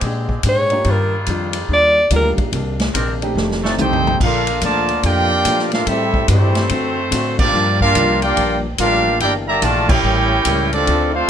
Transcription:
Already playing: D3 G#3 C4 G4
0.01 A#2 G#3, kick, ride
0.06 D4 G4
0.29 kick
0.43 G#2 A#2 G#3 D4 G4, kick, hi-hat pedal, ride
0.49 C#5
0.70 A#3 D4 D#4 F4 G4, ride
0.84 G2 D#3 G3 D4 F4, kick, ride
0.89 D4 F4 A#4
1.26 F2 D#3 G3 D4, kick, hi-hat pedal, ride
1.30 F4
1.53 ride
1.69 D#2 D#3 G3 D4, kick
1.73 F4 D5
2.10 D2 D#3 G3 A#3 D4 D#4 F4 G4, kick, hi-hat pedal, ride
2.16 A#4
2.38 muted upright bass stroke, kick, ride
2.52 C2 C3 D#3 A#3, kick, ride
2.56 D4
2.80 snare, ride
2.93 A#1 C3 D#3 A#3 C4 D4 A#4, kick, hi-hat pedal, ride
2.97 D4
3.21 A3 C4 D4 D#4 G4, ride
3.35 F1 F2 D#3 A3, snare
3.40 D4
3.51 snare
3.63 D#3 A3 C4 D4 D#4 A4 D5, snare
3.77 C2 F2 D#3 A3 C4 D4 D#4 G4 C5, hi-hat pedal, mid tom
3.82 D#4 A4 G5
3.93 floor tom
4.07 floor tom
4.20 A#1 A#2 F3 A3 A#3 D4 F4 A4 F5, kick, crash
4.24 A#4
4.47 ride
4.61 D2 A#2 D3 F3 A3 A#3 D4 F4 A#4 D5 A5, kick, hi-hat pedal, ride
4.89 ride
5.03 F2 A#2 F3 A3 A#3 D4 F4 G4 A#4 D5 G5, kick, ride
5.45 A#2 F3 A3 D4, kick, hi-hat pedal, ride
5.59 snare
5.72 A3 D4 F4 A4 A#4 F5, snare, ride
5.87 A2 G3 C4 E4 G4 A4 E5, kick, ride
6.14 kick
6.28 G2 A2 E3 G3 A3 C4 E4 G4 C5, kick, hi-hat pedal, ride
6.55 snare, ride
6.69 F#2 D3 A3 C4 F#4, kick, ride
7.11 A2 D3 A3 C4 F#4, kick, hi-hat pedal, ride
7.39 F3 A#3 D4 F4 G4 D5, kick, crash
7.52 G2 F3 A#3
7.57 D4
7.81 A#3 D4 F4 G4 A#4 F5, kick
7.95 C2 G2 F3 A#3 D4, kick, hi-hat pedal, ride
8.22 A#3 D4 F4 G4 A#4 D5 G5, ride
8.36 A#1 G2 F3 A#3 D4, kick, ride
8.78 A1 G2 F3 A#3 D4 F4 G4 A#4 F5, kick, hi-hat pedal, ride
9.20 G1 E3 A#3 D4 E4 G4 A#4 D5 G5, kick, ride
9.24 G4
9.47 D3 G3 A#3 G4 D5 E5 A#5
9.62 A#1 E3 A3 A#3 D4 F4 G4 A#4 D5 A5, kick, hi-hat pedal, ride
9.89 C#4 E4 G4 A#4 C#5 G5, kick, crash
10.03 A1 A2 G3 A#3 C#4
10.45 C#2 A2 G3 A#3 C#4, kick, hi-hat pedal, ride
10.73 F3 A3 C4 D4 F4 A4 D5, ride
10.86 D2 D3 A3 C4 F4, kick, ride
11.14 A3 C4 D4 F4 A4 C5 F5

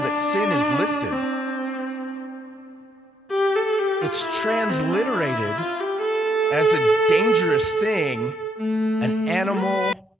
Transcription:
0.00 D4
1.12 C4
3.31 G4
3.55 A4
3.79 G4
4.02 F4
4.23 E4
4.70 C4
4.93 D4
5.14 E4
5.58 F4
5.80 G4
6.02 A4
8.59 A3
9.56 B4

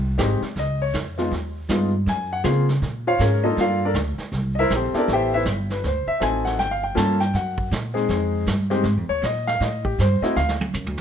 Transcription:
Already playing: C2
0.18 G#1 G#3 C4 D#4 G4, kick, snare, hi-hat pedal
0.41 muted upright bass stroke, snare
0.56 C#2 D#5, brush sweep, kick, snare
0.82 C#5
0.94 F2, kick, snare, hi-hat pedal
1.18 G#3 B3 D#4 F4, snare
1.31 D#2, brush sweep, kick, snare
1.69 G2 G#3 B3 D#4 F4, kick, snare, hi-hat pedal
2.06 F#2 G#5, brush sweep, kick, snare
2.33 F#5
2.44 C#3 A#3 C4 F4 G#4, kick, snare, hi-hat pedal
2.69 snare
2.82 A#2, brush sweep, kick, snare
3.07 F4 C5 C#5 F5
3.17 G#2 C#4 G#4 A#4 C5 C#5, kick, snare, hi-hat pedal
3.43 A#3 D4 D#4 F4 A4 D#5
3.57 G2 F4 A#4 F5, brush sweep, kick, snare
3.61 D5
3.85 D4 A4 A#4 D5
3.94 D2, kick, snare, hi-hat pedal
4.18 muted upright bass stroke, snare
4.32 C2, brush sweep, kick, snare
4.55 D#5 E5
4.59 E4 A#4 C5
4.70 A#1, kick, snare, hi-hat pedal
4.75 C4 G4 A4 C5
4.93 B3 E4 G4 A4, muted upright bass stroke, snare
4.97 D4 A#4 D5
5.08 A1, brush sweep, kick, snare
5.13 G4 C5 E5 G5
5.34 E4 B4 C5 E5
5.45 G1, kick, snare, hi-hat pedal
5.70 B4, snare
5.84 D2 C5, brush sweep, kick, snare
6.07 E5, muted upright bass stroke
6.20 A1 C4 D#4 F#4 A4 G#5, kick, snare, hi-hat pedal
6.45 F#5, snare
6.59 G1 G5, brush sweep, kick, snare
6.71 F5
6.83 G5
6.95 G2 A#3 C#4 F4 A4 A5, kick, snare, hi-hat pedal
7.20 G5, snare
7.34 F#2 F#5, brush sweep, kick, snare
7.58 kick
7.71 A#2, kick, snare, hi-hat pedal
7.94 G#3 C4 D#4 G#4, snare
8.09 F2, brush sweep, kick, snare
8.47 G2, kick, snare, hi-hat pedal
8.70 G#3 C4 D#4 G4, snare
8.84 G#2, brush sweep, kick, snare
8.97 F2
9.09 D#2 C#5
9.22 A#2 D#5, kick, snare, hi-hat pedal
9.47 F5, snare
9.60 A2 D#5, brush sweep, kick, snare
9.85 G4, kick
9.99 G2 C5, kick, snare, hi-hat pedal
10.21 A3 C4 E4 F#4 D#5, muted upright bass stroke, snare
10.36 D2 F5, snare
10.49 snare
10.61 high tom
10.74 F#2, floor tom, hi-hat pedal
10.86 D2, floor tom
10.97 floor tom

